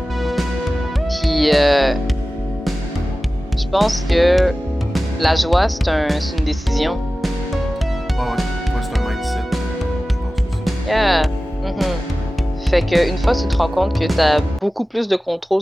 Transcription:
Already playing: synth keys F#3 B3 E4 F#4, downlifter
0.10 analog synth bass B1, analog synth lead B4
0.38 analog synth bass B1, snare
0.67 analog synth bass B1, mid tom
0.95 analog synth bass B1, analog synth lead E5, kick
1.24 analog synth bass B1, kick
1.52 analog synth bass B1, snare
1.81 analog synth bass F#1, synth keys A3 C#4 E4 F#4
2.10 kick
2.38 analog synth bass F#1
2.67 analog synth bass F#1, snare
2.95 analog synth bass F#1, mid tom
3.24 analog synth bass F#1, kick
3.52 analog synth bass F#1, kick
3.81 analog synth bass F#1, snare
4.10 analog synth bass C#2, synth keys B3 C#4 E4 G#4, kick
4.38 kick
4.67 analog synth bass C#2
4.81 mid tom
4.95 analog synth bass C#2, snare
5.24 analog synth bass C#2, mid tom
5.53 analog synth bass C#2, kick
5.81 analog synth bass C#2, kick, mid tom
6.10 analog synth bass C#2, snare
6.38 analog synth bass C#2, kick
6.67 analog synth bass F#1, synth keys A#3 C#4 F#4 A#4, kick
6.95 analog synth bass F#1
7.24 analog synth bass F#1, snare
7.52 analog synth bass F#1, analog synth lead C#5, mid tom
7.81 analog synth bass F#1, analog synth lead E5, kick
8.10 analog synth bass F#1, analog synth lead F#5, kick
8.38 analog synth bass F#1, snare
8.67 analog synth bass F#1, kick
8.95 analog synth bass B1, synth keys B3 E4 F#4 B4, analog synth lead F#5, kick
9.24 analog synth bass B1
9.52 analog synth bass B1, analog synth lead B4, snare
9.81 analog synth bass B1, mid tom
10.10 analog synth bass B1, kick
10.38 analog synth bass B1, kick
10.53 mid tom
10.67 analog synth bass B1, snare
10.95 analog synth bass F#1, synth keys C#4 E4 F#4 A4
11.24 kick
11.53 analog synth bass F#1
11.81 analog synth bass F#1, snare
12.10 analog synth bass F#1, mid tom
12.38 analog synth bass F#1, synth keys C#4 E4 F#4 A4, kick
12.67 analog synth bass F#1, kick
12.81 mid tom
12.95 analog synth bass F#1, snare
13.24 analog synth bass C#2, synth keys C#4 E4 G#4 B4, kick
13.53 kick
13.81 analog synth bass C#2
13.95 mid tom
14.09 analog synth bass C#2, snare
14.38 analog synth bass C#2, mid tom

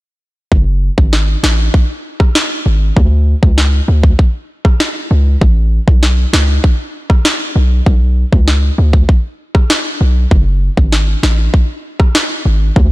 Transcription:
0.52 808-style bass F#1, kick
0.98 808-style bass G#1, kick
1.13 snare
1.43 808-style bass A1, finger snap, snare
1.74 kick
2.20 kick, cross-stick
2.35 finger snap, snare
2.66 808-style bass G#1
2.97 808-style bass D2, kick
3.43 808-style bass C#2, kick
3.58 snare
3.88 808-style bass D2
4.03 kick
4.19 kick
4.65 kick, cross-stick
4.80 finger snap, snare
5.11 808-style bass C#2
5.41 808-style bass A1, kick
5.88 808-style bass B1, kick
6.03 snare
6.33 808-style bass C#2, finger snap, snare
6.64 kick
7.10 kick, cross-stick
7.25 finger snap, snare
7.56 808-style bass B1
7.86 808-style bass B1, kick
8.32 808-style bass C#2, kick
8.48 snare
8.78 808-style bass D2
8.93 kick
9.09 kick
9.55 kick, cross-stick
9.70 finger snap, snare
10.01 808-style bass B1
10.31 808-style bass F#1, kick
10.77 808-style bass G#1, kick
10.92 snare
11.23 808-style bass A1, finger snap, snare
11.54 kick
12.00 kick, cross-stick
12.15 finger snap, snare
12.46 808-style bass G#1
12.76 808-style bass D2, kick

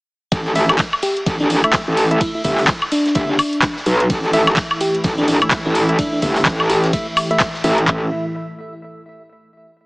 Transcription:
0.32 wobble bass A1, kick, closed hi-hat, ride
0.46 closed hi-hat
0.55 synth stab A3 E4 E5, closed hi-hat, open hi-hat
0.69 snare, closed hi-hat, high woodblock
0.79 kick, snare, clap, closed hi-hat, ride
0.93 high woodblock
1.02 fm electric piano G4, closed hi-hat, open hi-hat
1.17 closed hi-hat
1.26 wobble bass A1, kick, closed hi-hat, ride
1.40 wobble bass A1, fm electric piano D4, closed hi-hat
1.50 fm electric piano D4, closed hi-hat, open hi-hat
1.64 synth stab A3 E4 E5, closed hi-hat, high woodblock
1.73 kick, snare, clap, closed hi-hat, ride
1.88 wobble bass A1
1.97 closed hi-hat, open hi-hat
2.11 synth stab A3 E4 E5, closed hi-hat
2.21 fm electric piano E4, kick, closed hi-hat, ride
2.35 fm electric piano E4
2.44 wobble bass G1, synth stab A3 E4 E5, kick, closed hi-hat, open hi-hat
2.58 snare, clap, open hi-hat
2.67 kick, snare, clap, closed hi-hat, ride
2.82 high woodblock
2.92 fm electric piano D4, closed hi-hat, open hi-hat
3.06 snare, closed hi-hat
3.15 wobble bass G1, synth stab A3 E4 E5, kick, closed hi-hat, ride
3.29 fm electric piano D4
3.39 open hi-hat, high woodblock
3.53 closed hi-hat
3.62 kick, snare, clap, closed hi-hat, ride
3.77 snare
3.86 wobble bass B1, closed hi-hat, open hi-hat
4.00 closed hi-hat
4.10 wobble bass A1, analog synth pad A2 E3 E4, kick, closed hi-hat, ride
4.24 closed hi-hat
4.33 synth stab A3 E4 E5, closed hi-hat, open hi-hat
4.47 snare, closed hi-hat, high woodblock
4.56 kick, snare, clap, closed hi-hat, ride
4.71 high woodblock
4.81 fm electric piano G4, closed hi-hat, open hi-hat
4.95 closed hi-hat
5.04 wobble bass A1, kick, closed hi-hat, ride
5.18 wobble bass A1, fm electric piano D4, closed hi-hat
5.28 fm electric piano D4, closed hi-hat, open hi-hat
5.42 synth stab A3 E4 E5, closed hi-hat, high woodblock
5.51 kick, snare, clap, closed hi-hat, ride
5.65 wobble bass A1, fm electric piano E4
5.75 closed hi-hat, open hi-hat
5.89 synth stab A3 E4 E5, closed hi-hat
5.99 fm electric piano D4, kick, closed hi-hat, ride
6.13 fm electric piano D4
6.22 wobble bass G1, synth stab A3 E4 E5, kick, closed hi-hat, open hi-hat
6.36 snare, clap, open hi-hat
6.45 wobble bass A1, kick, snare, clap, closed hi-hat, ride
6.60 high woodblock
6.70 fm electric piano G4, closed hi-hat, open hi-hat
6.84 fm electric piano G4, snare, closed hi-hat
6.93 synth stab A3 E4 E5, kick, closed hi-hat, ride
7.17 open hi-hat, high woodblock
7.31 synth stab A3 E4 E5, closed hi-hat
7.40 kick, snare, clap, closed hi-hat, ride
7.54 snare
7.64 wobble bass A1, synth stab A3 E4 E5, closed hi-hat, open hi-hat
7.78 closed hi-hat
7.88 wobble bass A1, analog synth pad A2 E3 E4, synth stab A3 E4 E5, kick, clap

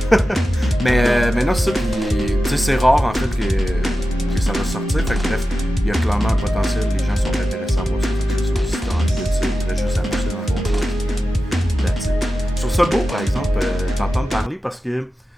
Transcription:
Already playing: sub bass F1, analog synth pad G#3 D#4 C5
0.01 closed hi-hat
0.19 kick, closed hi-hat
0.36 sub bass F2, snare, closed hi-hat
0.45 kick, closed hi-hat
0.53 sub bass C2, closed hi-hat
0.62 snare
0.71 sub bass F1, analog synth pad F4, soft synth lead D#5, kick, closed hi-hat
0.80 snare
0.88 kick, closed hi-hat
1.06 snare, closed hi-hat
1.15 snare
1.23 closed hi-hat
1.32 closed hi-hat
1.41 soft synth lead C5, closed hi-hat
1.50 snare
1.58 kick, closed hi-hat
1.67 snare
1.75 snare, closed hi-hat
1.84 closed hi-hat
1.93 snare, closed hi-hat
2.02 snare, closed hi-hat
2.10 sub bass F1, soft synth lead G4, kick, closed hi-hat
2.19 snare
2.28 soft synth lead G4, kick, closed hi-hat
2.45 snare, closed hi-hat
2.54 snare
2.63 closed hi-hat
2.72 snare, closed hi-hat
2.80 closed hi-hat
2.98 kick, closed hi-hat
3.15 snare, closed hi-hat
3.24 sub bass A#1, kick, closed hi-hat
3.32 sub bass D#1, analog synth pad F3 C#4 G4, closed hi-hat
3.41 snare
3.50 sub bass D#1, kick, closed hi-hat
3.59 snare
3.67 kick, closed hi-hat
3.85 snare, closed hi-hat
3.94 snare
4.02 closed hi-hat
4.11 closed hi-hat
4.20 closed hi-hat
4.29 snare
4.37 kick, closed hi-hat
4.46 snare
4.55 snare, closed hi-hat
4.64 closed hi-hat
4.72 closed hi-hat
4.90 sub bass D#1, kick, closed hi-hat
4.99 snare
5.07 kick, snare, closed hi-hat
5.16 snare, closed hi-hat
5.20 snare, closed hi-hat
5.24 snare, closed hi-hat
5.33 snare
5.42 closed hi-hat
5.51 snare, closed hi-hat
5.59 closed hi-hat
5.77 kick, closed hi-hat
5.94 sub bass D#2, snare, closed hi-hat
6.03 kick, closed hi-hat
6.12 sub bass A#1, closed hi-hat
6.21 snare
6.29 sub bass G#1, analog synth pad G#3 C4 G4, soft synth lead D#5, kick, closed hi-hat
6.38 snare
6.47 kick, closed hi-hat
6.64 snare, closed hi-hat
6.73 snare
6.82 closed hi-hat
6.90 closed hi-hat
6.99 soft synth lead C5, closed hi-hat
7.08 snare
7.16 kick, closed hi-hat
7.25 snare
7.34 snare, closed hi-hat
7.43 closed hi-hat
7.51 closed hi-hat
7.68 sub bass G#1, soft synth lead G4, kick, closed hi-hat
7.77 snare
7.86 kick, closed hi-hat
8.03 snare, closed hi-hat
8.12 snare
8.21 closed hi-hat
8.30 snare, closed hi-hat
8.38 closed hi-hat
8.47 closed hi-hat
8.56 kick, snare, closed hi-hat
8.65 snare
8.73 snare, closed hi-hat
8.82 kick, snare, closed hi-hat
8.90 sub bass D#2, snare, closed hi-hat
8.99 snare
9.08 sub bass F1, analog synth pad D#4 G#4, soft synth lead D#5, kick, closed hi-hat, crash
9.17 snare
9.25 kick, closed hi-hat
9.43 snare, closed hi-hat
9.52 snare
9.60 closed hi-hat
9.69 closed hi-hat
9.78 soft synth lead C5, closed hi-hat
9.87 snare
9.95 kick, closed hi-hat
10.04 snare
10.13 snare, closed hi-hat
10.22 closed hi-hat
10.30 closed hi-hat
10.47 sub bass F1, soft synth lead A#4, kick, closed hi-hat
10.56 snare
10.65 soft synth lead G#4, kick, snare, closed hi-hat
10.74 snare, closed hi-hat
10.78 snare, closed hi-hat
10.82 snare, closed hi-hat
10.91 snare
11.00 closed hi-hat
11.09 snare, closed hi-hat
11.17 closed hi-hat
11.35 kick, closed hi-hat
11.52 sub bass F2, snare, closed hi-hat
11.61 kick, closed hi-hat
11.70 sub bass C2, closed hi-hat
11.79 snare
11.87 sub bass F1, soft synth lead D#5, kick, closed hi-hat
11.96 snare
12.05 kick, closed hi-hat
12.22 snare, closed hi-hat
12.31 snare
12.39 closed hi-hat
12.48 closed hi-hat
12.57 soft synth lead C5, closed hi-hat
12.66 snare
12.74 kick, closed hi-hat
12.83 snare
12.92 snare, closed hi-hat
13.01 closed hi-hat
13.09 soft synth lead D#5, snare, closed hi-hat
13.18 snare, closed hi-hat
13.27 sub bass F1, kick, closed hi-hat
13.36 snare
13.44 kick, closed hi-hat
13.62 snare, closed hi-hat
13.71 snare
13.79 closed hi-hat
13.88 snare, closed hi-hat
13.97 closed hi-hat
14.14 kick, closed hi-hat
14.31 snare, closed hi-hat
14.40 sub bass A#1, kick, closed hi-hat

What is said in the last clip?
mais, euh, mais non, ça, puis, tu sais, c'est rare en fait que, que ça va sortir. Fait que bref, il y a clairement un potentiel. Les gens sont intéressés à voir ça. Fait que c'est sûr, si t'as envie de ça, il te reste juste à pousser dans le bon sens. Puis, euh, je trouve ça beau, par exemple, euh, t'entendre parler parce que,